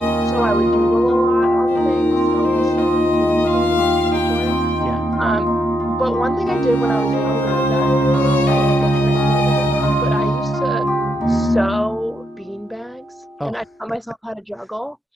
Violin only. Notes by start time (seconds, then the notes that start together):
Already playing: D#5
1.68 C5
1.76 A#4
2.45 C5
2.78 D#5
3.47 F5
4.14 G5
6.48 A#4
7.14 C5
8.14 C#5
8.47 D#5
8.81 D#5